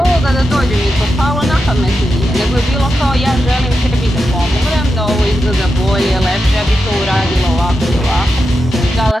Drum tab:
HH |o-o-o-o-o-o-o-o-|o-o-o-o-o-o-o-o-|o-o-o-o-o-o-o-o-|o-o-o-o-o-o-----|
SD |----o-------o---|---oo-------o---|---oo-------o---|---oo-------o---|
T2 |----------------|----------------|----------------|--------------o-|
FT |----------------|----------------|----------------|---------------o|
BD |oooo-oooooo--ooo|oooo-ooooooo-ooo|oooo-oooooo--ooo|oooo-oo-o-o-----|

HH |o-o-o-o-o-o-o-o-|
SD |----o-------o---|
T2 |----------------|
FT |----------------|
BD |oooo-oooooo--ooo|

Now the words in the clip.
ovoga da dođem i to palo na pamet nije, nego je bilo kao ja želim tebi da pomognem, da ovo izgleda bolje, lepše, ja bi to uradila ovako i ovako. Dala